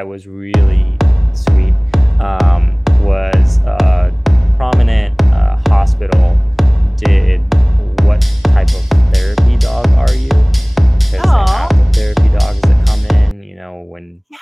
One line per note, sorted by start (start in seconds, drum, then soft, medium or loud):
0.54 kick loud
1.01 kick loud
1.47 kick loud
1.94 kick loud
2.40 kick loud
2.87 kick loud
3.33 kick loud
3.80 kick loud
4.26 kick loud
4.73 kick loud
5.19 kick loud
5.66 kick loud
6.12 kick loud
6.59 kick loud
7.05 kick loud
7.52 kick loud
7.98 kick loud
8.22 open hi-hat medium
8.45 kick loud
8.68 open hi-hat medium
8.91 kick loud
9.15 open hi-hat medium
9.38 kick loud
9.61 open hi-hat medium
9.84 kick loud
10.08 open hi-hat medium
10.31 kick loud
10.54 open hi-hat medium
10.77 kick loud
11.01 open hi-hat medium
11.24 kick loud
11.47 open hi-hat medium
11.70 kick loud
11.94 open hi-hat medium
12.17 kick loud
12.40 open hi-hat medium
12.63 kick loud
12.87 open hi-hat medium
13.10 kick loud